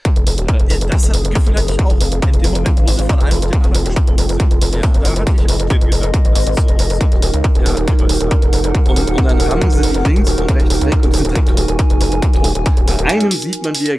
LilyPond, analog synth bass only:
\new Staff \with { instrumentName = "Analog synth bass" } { \clef bass \time 4/4 \key f \phrygian \tempo 4 = 138 r16 f,,16 f,,16 ees,,16 r16 f,,16 f,,16 f,,16 r16 f,,16 f,,16 f,,16 r16 ges,,16 ges,,16 ges,,16 | r16 f,,16 f,,16 f,,16 r16 f,,16 f,,16 f,,16 r16 aes,,16 aes,,16 aes,,16 r16 f,,16 f,,16 f,,16 | r16 f,,16 f,,16 ees,,16 r16 f,,16 f,,16 f,,16 r16 f,,16 f,,16 f,,16 r16 ges,,16 ges,,16 ges,,16 | r16 f,,16 f,,16 f,,16 r16 f,,16 f,,16 f,,16 r16 aes,,16 aes,,16 aes,,16 r16 f,,16 f,,16 f,,16 |
r16 ees,,16 ees,,16 des,16 r16 ees,,16 ees,,16 ees,,16 r16 ees,,16 ees,,16 ees,,16 r16 f,,16 f,,16 f,,16 | r16 ees,,16 ees,,16 ees,,16 r16 ees,,16 ees,,16 ees,,16 r16 f,,16 f,,16 f,,16 r16 ees,,16 ees,,16 ees,,16 | r16 ees,,16 ees,,16 des,16 r16 ees,,16 ees,,16 ees,,16 r16 ees,,16 ees,,16 ees,,16 r16 f,,16 f,,16 f,,16 | r16 ees,,16 ees,,16 ees,,16 r16 ees,,16 ees,,16 ees,,16 r2 | }